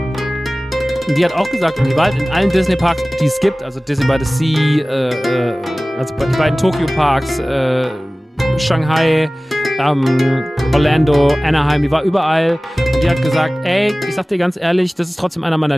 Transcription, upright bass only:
Already playing: C2
1.78 C3
2.06 C2
3.98 C2
4.25 C3
6.18 C2
6.46 C2
8.38 C2
8.65 C3
10.58 C2
10.85 C2
12.77 C2
13.05 C3

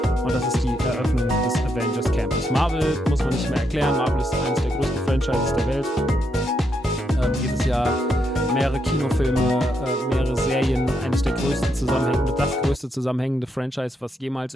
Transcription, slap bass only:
0.04 G#1
0.29 G#1
0.79 G#1
0.93 G#2
1.30 G#1
2.05 F#1
2.31 F#1
2.81 F#1
2.95 F#2
3.06 muted slap bass stroke
3.20 A#1
3.82 C#2
4.07 F#1
4.32 F#1
4.82 F#1
4.96 F#2
5.33 F#1
5.46 E1
5.97 C#2
6.08 G#1
6.34 G#1
6.84 G#1
6.98 G#2
7.09 muted slap bass stroke
7.23 C#2
7.85 D#2
8.10 G#1
8.35 G#1
8.86 G#1
8.99 G#2
9.36 G#1
10.12 F#1
10.37 F#1
10.87 F#1
11.01 F#2
11.13 muted slap bass stroke
11.26 A#1
11.88 C#2
12.14 F#1
12.39 F#1

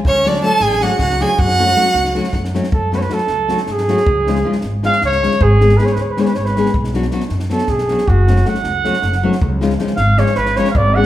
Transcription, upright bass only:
0.06 D2
0.61 A1
0.99 C#2
1.39 F#2
1.94 C#2
2.34 F#2
2.72 F#2
3.29 C#2
3.68 G#2
4.08 C#2
4.63 G#1
5.02 C#2
5.41 G#1
5.96 D2
6.36 G#1
6.75 B1
7.30 F#2
7.70 B1
8.09 F#1
8.64 C#2
9.03 F#1
9.42 C#2
9.98 G#1
10.37 A1
10.76 G#1

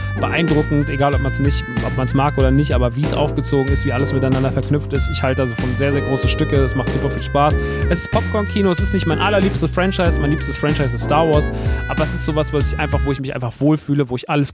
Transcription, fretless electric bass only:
Already playing: G1
0.48 A1
1.00 muted fretless electric bass stroke
1.13 A#1
1.64 muted fretless electric bass stroke
1.76 A#1
2.40 C2
2.92 muted fretless electric bass stroke
3.04 A#1
3.56 muted fretless electric bass stroke
3.68 G1
4.31 G1
4.95 F1
5.47 muted fretless electric bass stroke
5.59 G1
6.11 muted fretless electric bass stroke
6.23 G#1
6.87 C2
7.51 D2
8.02 muted fretless electric bass stroke
8.14 F2
8.66 muted fretless electric bass stroke
8.79 G1
9.42 B1
10.06 C2
10.58 muted fretless electric bass stroke
10.70 A#1
11.22 muted fretless electric bass stroke
11.34 A1
11.98 B1
12.61 D2
13.13 muted fretless electric bass stroke

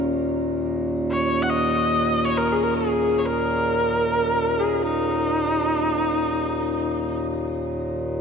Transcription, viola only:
1.11 C#5
1.42 F#5
1.50 D#5
2.25 C#5
2.37 A#4
2.52 G#4
2.63 A#4
2.74 G#4
3.18 C#5
3.25 A#4
4.59 G#4
4.83 D#4

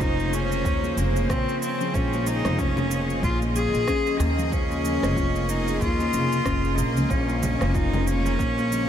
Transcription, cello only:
0.01 D#4
0.33 C#4
0.98 A#3
1.30 C4
1.62 C4
1.94 C#4
2.27 D#4
2.59 C#4
3.24 F4
3.56 G#4
4.20 A#3
4.53 C#4
5.50 D#4
5.81 F4
6.78 A#3
7.10 C#4
7.75 D#4
8.07 C#4

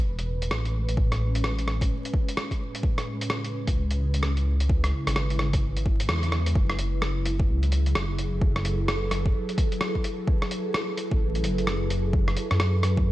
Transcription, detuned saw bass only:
0.04 E1
0.51 A1
0.88 A1
0.97 A1
3.67 C#2
4.00 C#2
5.07 G#1
6.09 E2
6.32 E2
6.55 F#1
7.48 C#2
7.95 F#1
8.33 F#1
8.42 F#1
11.12 A1
11.43 F#1
12.51 F#2

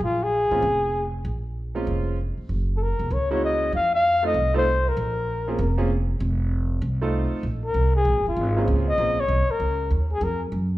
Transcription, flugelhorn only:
0.04 F4
0.23 G#4
2.77 A4
2.82 A#4
3.13 C#5
3.32 C#5
3.44 D#5
3.75 F5
3.94 F5
4.26 D#5
4.57 C5
4.88 A#4
7.66 A#4
7.96 G#4
8.28 F4
8.89 D#5
9.20 C#5
9.51 A#4
10.12 G#4
10.24 A#4

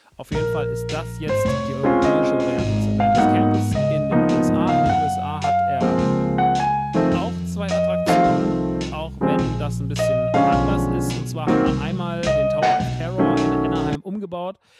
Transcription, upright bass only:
0.32 A#1
1.27 G#1
1.45 F1
2.58 G#1
3.15 G#2
3.71 C#2
4.47 G#2
4.66 C#3
4.85 F#2
5.98 C#2
7.11 F2
8.07 muted upright bass stroke
8.24 C2
9.20 muted upright bass stroke
9.38 A#1
10.52 B1
11.66 C2
12.23 C2
12.80 B1
13.92 A#1

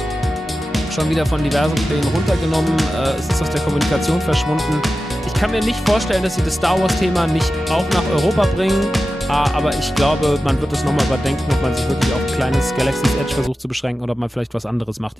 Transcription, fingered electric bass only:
Already playing: G#1
0.23 D#2
0.49 D#2
0.74 D#2
1.00 D#2
1.13 D#2
1.26 A#1
1.51 D#2
1.77 D#2
2.03 D#2
2.28 D#2
2.54 D#2
2.79 D#2
3.05 D#2
3.18 D#2
3.31 D#2
3.57 D#2
3.82 D#2
4.08 D#2
4.33 B1
4.59 B1
4.85 B1
5.10 B1
5.23 B1
5.36 F#1
5.62 F#1
5.87 B1
6.13 B1
6.39 D#2
6.64 D#2
6.90 D#2
7.15 D#2
7.28 D#2
7.41 D#2
7.67 D#2
7.92 D#2
8.18 D#2
8.44 F#1
8.69 F#1
8.95 F#1
9.21 F#1
9.33 F#1
9.46 C#2
9.72 F#1
9.98 F#1
10.23 F#1
10.49 D#2
10.74 D#2
11.00 D#2
11.26 D#2
11.38 D#2
11.51 D#2
11.77 D#2
12.03 D#2
12.28 D#2
12.54 B1
12.79 B1
13.05 B1
13.31 B1
13.43 B1

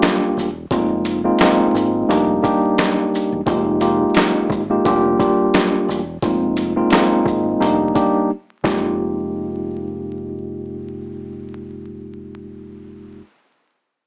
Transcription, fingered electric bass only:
0.37 E1
0.71 F1
1.75 G#1
2.09 F1
3.32 E1
3.47 F1
4.50 G#1
4.86 F1
5.89 E1
6.23 F1
7.26 G#1
7.61 F1
8.64 F1

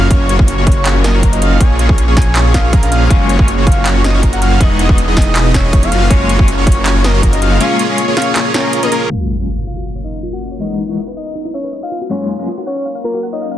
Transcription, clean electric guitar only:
3.09 G#3 A#3 C#4 F4
3.38 G#3 A#3 C#4 F4
4.59 G#3 B3 D#4 F#4
4.88 G#3 B3 D#4 F#4
6.10 G#3 A#3 C#4 F4
6.38 G#3 A#3 C#4 F4
7.60 G#3 A#3 C#4 F4
7.88 G#3 A#3 C#4 F4
9.09 F#2 G#3 A#3 C#4 F4
9.38 F#2 G#3 A#3 C#4 F4
10.59 E2 G#3 B3 D#4 F#4
10.88 E2 G#3 B3 D#4 F#4
12.09 F#2 G#3 A#3 C#4 F4
12.38 F#2 G#3 A#3 C#4 F4

